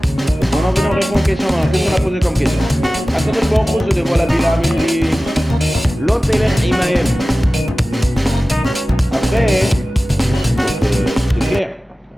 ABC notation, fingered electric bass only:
X:1
M:4/4
L:1/16
Q:"Swing 16ths" 1/4=124
K:Ebm
V:1 name="Fingered electric bass" clef=bass
E,, z2 B,,,2 z E,, z2 E,,2 z E,,2 z2 | E,, z2 B,,,2 z E,, z2 E,,2 z E,,2 z2 | E,, z2 B,,,2 z E,, z2 E,,2 z E,,2 z2 | =B,,, z2 ^F,,,2 z B,,, z2 B,,,2 z B,,,2 z2 |
=B,,, z2 ^F,,,2 z B,,, z2 B,,,2 z B,,,2 z2 | =B,,, z2 ^F,,,2 z B,,, z2 B,,,2 z B,,,2 z2 |]